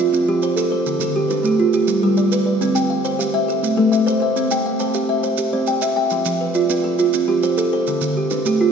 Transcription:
Already playing: A4 B4
0.00 F4
0.13 C4, maracas
0.28 F3 F4 G4
0.42 C5, maracas
0.56 A4, maracas
0.71 A4 C5
0.86 D3, maracas
1.00 D3 A4, maracas
1.16 G4
1.28 D4 B4, maracas
1.43 A3 G4, maracas
1.60 F4
1.73 G4, maracas
1.88 G3, maracas
2.02 G3 G4 A4
2.17 D5, maracas
2.32 B4, maracas
2.46 B4 D5
2.61 C4, maracas
2.75 C4 G5, maracas
2.90 F5
3.05 C5, maracas
3.19 G4 F5, maracas
3.34 E5
3.48 A4, maracas
3.63 A3, maracas
3.77 A3 A4 B4
3.92 E5, maracas
4.06 C5, maracas
4.20 C5 E5
4.36 C4, maracas
4.51 C4 G5, maracas
4.66 F5
4.79 C5 A5, maracas
4.94 G4 F5, maracas
5.09 E5
5.23 C5, maracas
5.37 G4, maracas
5.53 C4 C5 D5
5.67 G5, maracas
5.82 E5, maracas
5.96 E5 G5
6.10 F3, maracas
6.25 F3, maracas
6.41 B4
6.54 F4 D5, maracas
6.70 C4 B4, maracas
6.84 A4
6.99 F4, maracas
7.13 C4, maracas
7.28 F3 F4 G4
7.43 C5, maracas
7.57 A4, maracas
7.73 A4 C5
7.87 D3, maracas
8.01 D3, maracas
8.17 G4
8.30 D4 B4, maracas
8.45 A3 G4, maracas
8.61 F4

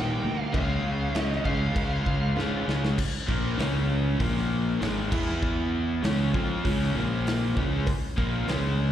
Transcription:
Already playing: A#2 D#3 G3 A#3 D#4 G5
0.23 D2 A#3
0.41 F5
0.52 C#2 C#3 G#3 C#4 F5, kick, cowbell, crash
0.84 C#2 C#3
1.14 C#2 C#4, snare, cowbell, crash
1.20 D#5
1.32 snare
1.44 C#2 C#3 G#3 C#4 F5, kick
1.75 C#2 C#4, kick, cowbell, crash
2.06 C#2 G#3, kick
2.36 G#2 C#3 G#3 C#4 F4, snare, cowbell
2.66 C#2 C#4, snare
2.85 snare
2.98 kick, crash
3.27 A#1 A#2 F3 A#3, kick
3.58 C#2 C#3 G#3 C#4, snare, open hi-hat
4.19 A#1 A#2 F3 A#3, kick, open hi-hat
4.37 snare
4.80 G#1 G#2 D#3 G#3, snare, open hi-hat
5.10 E2 E3 B3 E4, kick, crash
5.30 snare
5.43 kick
6.02 C#2 C#3 G#3 C#4, snare, open hi-hat
6.33 F2 F3 C4 F4, kick
6.64 C#2 C#3 G#3 C#4, kick, open hi-hat
6.83 snare
6.95 A#1 A#2 F3 A#3
7.27 snare, open hi-hat
7.56 C#2 C#3 G#3 C#4, kick
7.87 kick, open hi-hat, cowbell
8.17 A#1 A#2 F3 A#3, kick
8.47 C#2 C#3 G#3 C#4, snare, open hi-hat, cowbell

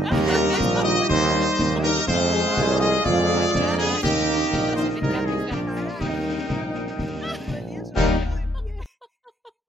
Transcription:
0.10 D#2 D#3 G3 G4 A#4 D#5, concert bass drum, snare, crash
0.35 D#3 G3 D#4
0.59 A#1 F4, concert bass drum, snare
0.84 D#3 G3 D#4 D#5, snare
0.98 snare
1.08 D#2 D#4 C5, concert bass drum
1.33 G3 D#4, snare
1.58 D#2, concert bass drum, snare
1.83 G3 D#4 A#4, snare
1.96 snare
2.06 F2 F3 G#3 C4 G#4 C5 F5, concert bass drum, snare, crash
2.31 F3 G#3 G#4
2.57 C2 G#3, concert bass drum, snare
2.80 F3 G#3 G#4 D#5, snare
2.93 snare
3.05 F2 F4 D5, concert bass drum
3.30 D3 G#3 G#4, snare
3.54 F2 D4, concert bass drum, snare
3.78 D3 G#3 G#4, snare
3.92 snare
4.01 D#2 D#3 A#3 D#4 G4 A#4 D#5, concert bass drum, snare, crash
4.27 D#3 A#3 D#4
4.51 A#1, concert bass drum, snare
4.76 D#3 A#3 D#4 C5, snare
4.90 snare
5.01 C2 C4 D#4 G#4 A#4, concert bass drum
5.25 D#3 G#3 D#4 G#4, snare
5.50 A#1 F3 D4 G4 A#4 D5, concert bass drum, snare
5.74 F3 A#3 D4 F4, snare
5.88 snare
5.98 D#2 G3 D#4 A#4 G5, concert bass drum, snare, crash
6.24 G3 A#3 D#4
6.48 A#1, concert bass drum, snare
6.73 G3 A#3 D#4, snare
6.87 snare
6.97 D#2, concert bass drum, snare
7.22 G3 A#3 D#4
7.46 A#1, concert bass drum, snare
7.71 G3 A#3 D#4
7.94 D#2 G3 A#3 D#4 A#4 G5, concert bass drum, snare, crash

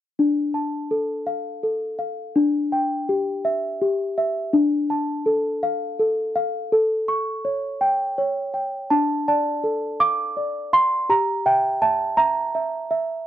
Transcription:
0.19 D4
0.54 A5
0.91 A4
1.27 F5
1.63 A4
1.99 F5
2.36 D4
2.72 G5
3.09 G4
3.45 E5
3.81 G4
4.18 E5
4.53 D4
4.90 A5
5.26 A4
5.63 F5
5.99 A4
6.36 F5
6.72 A4
7.08 C#6
7.45 C#5
7.81 G5
8.18 C#5
8.54 G5
8.90 D4 A5
9.28 D5 A5
9.64 A4
10.00 F5 D6
10.37 D5
10.73 F5 C6
11.09 G4 A#5
11.46 E5 G5
11.82 E5 A5
12.17 E5 A#5
12.55 E5
12.91 E5

